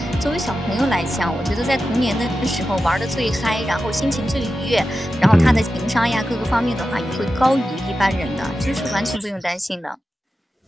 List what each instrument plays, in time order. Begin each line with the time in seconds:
Already playing: picked electric bass G#1, overdriven electric guitar B2 F#3 B3, clean electric guitar B2 D#3 B3 D#4 A#4, twelve-string acoustic guitar F#3 A#3 D#4, analog synth pad B3 A#5 D#6, lead electric guitar F5
0.00 clean electric guitar F#3
0.11 picked electric bass F#1, overdriven electric guitar F#2 C#3 F#3 A#3, clean electric guitar F#3 C#4, analog synth pad C#5 C#6, kick, closed hi-hat
0.15 clean electric guitar F4 A#4, analog synth pad A#4
0.32 snare
0.44 picked electric bass F#1, overdriven electric guitar C#3 A#3, clean electric guitar F#3 C#4, closed hi-hat
0.48 clean electric guitar F4 A#4
0.59 overdriven electric guitar F#3 A#3 C#4, clean electric guitar A#4
0.64 clean electric guitar C#4 F4
0.77 picked electric bass F#1, overdriven electric guitar F#2 C#3 F#3 A#3, clean electric guitar F#3, twelve-string acoustic guitar A#3, snare, closed hi-hat
0.81 clean electric guitar C#4 F4 A#4
0.92 overdriven electric guitar F#3 A#3 C#4
1.11 picked electric bass F#1, overdriven electric guitar F#2 C#3 F#3, clean electric guitar F#3 C#4 F4, muted overdriven electric guitar stroke, closed hi-hat
1.15 clean electric guitar A#4
1.45 picked electric bass F#1, overdriven electric guitar F#2 C#3 F#3, twelve-string acoustic guitar C#4, kick, snare, closed hi-hat
1.61 overdriven electric guitar F#3 A#3, clean electric guitar C#4 F4 A#4, snare
1.78 picked electric bass F#1, overdriven electric guitar C#3 A#3, clean electric guitar F#3 C#4 F4 A#4, snare, closed hi-hat
1.95 clean electric guitar C#4 F4 A#4, snare, closed hi-hat
2.11 picked electric bass C#2, overdriven electric guitar F#2 C#3 F#3 A#3, clean electric guitar F#3 C#4 F4, snare, closed hi-hat
2.15 clean electric guitar A#4, lead electric guitar F#5
2.28 overdriven electric guitar F#3 A#3 C#4, snare
2.44 picked electric bass F#1, overdriven electric guitar F#2 C#3 F#3 A#3, clean electric guitar F#3 C#4, twelve-string acoustic guitar A#3, snare, closed hi-hat
2.48 clean electric guitar F4 A#4
2.61 overdriven electric guitar F#3 A#3, clean electric guitar F4 A#4, snare, closed hi-hat
2.66 clean electric guitar C#4
2.78 picked electric bass F#1, clean electric guitar F#2 C#3 F#3 A#3 C#4 F#4, analog synth pad A#4 C#5 F#5 C#6, lead electric guitar C#5, kick, closed hi-hat, crash
3.12 picked electric bass B1, clean electric guitar F#3 A#3 C#4 F#4, closed hi-hat
3.29 kick
3.44 picked electric bass D#2, overdriven electric guitar C#3, clean electric guitar F#3 A#3 C#4 F#4, lead electric guitar D#5, snare, closed hi-hat
3.77 picked electric bass C#2, overdriven electric guitar F#2 C#3, clean electric guitar F#3 A#3 C#4 F#4, closed hi-hat
3.97 snare
4.11 picked electric bass F#1, clean electric guitar F#2 C#3 F#3 A#3 C#4 F#4, lead electric guitar C#5, closed hi-hat
4.28 kick
4.44 picked electric bass F#1, clean electric guitar F#3 A#3 C#4 F#4, closed hi-hat
4.77 picked electric bass F#1, overdriven electric guitar C#3, clean electric guitar F#3 A#3 C#4 F#4, snare, closed hi-hat
5.11 picked electric bass D#2, clean electric guitar F#3 A#3 C#4 F#4, closed hi-hat
5.44 picked electric bass B1, clean electric guitar B2 F#3 B3 D#4 F#4, twelve-string acoustic guitar D#3, analog synth pad B4 D#5 D#6, lead electric guitar C#5, kick, closed hi-hat
5.76 picked electric bass B1, clean electric guitar B3 D#4 F#4, closed hi-hat
6.09 picked electric bass B1, overdriven electric guitar B2, clean electric guitar F#3 B3 D#4 F#4, closed hi-hat
6.13 snare
6.43 picked electric bass B1, overdriven electric guitar B2 F#3, twelve-string acoustic guitar D#3, clean electric guitar B3 D#4 F#4, kick, closed hi-hat
6.63 snare
6.77 picked electric bass D#2, clean electric guitar B2 F#3 B3 D#4 F#4, lead electric guitar B4, closed hi-hat
7.11 picked electric bass F#2, clean electric guitar B3 D#4 F#4, closed hi-hat
7.28 kick
7.44 overdriven electric guitar B2, picked electric bass B2, clean electric guitar F#3 B3 D#4 F#4, lead electric guitar F#5, snare, closed hi-hat
7.78 picked electric bass B1, overdriven electric guitar F#3, clean electric guitar B3 D#4 F#4, closed hi-hat
8.11 picked electric bass F#1, clean electric guitar F#2 C#3 F#3 A#3 C#4 F#4, analog synth pad A#4 C#5 C#6, lead electric guitar C#5, kick, closed hi-hat
8.43 picked electric bass B1, clean electric guitar F#3 A#3 C#4 F#4, closed hi-hat
8.60 kick
8.76 picked electric bass D#2, overdriven electric guitar C#3, clean electric guitar F#3 A#3 C#4, lead electric guitar D#5, snare, closed hi-hat
8.80 clean electric guitar F#4
9.09 picked electric bass C#2, overdriven electric guitar F#2 C#3, clean electric guitar F#3 A#3 C#4 F#4, closed hi-hat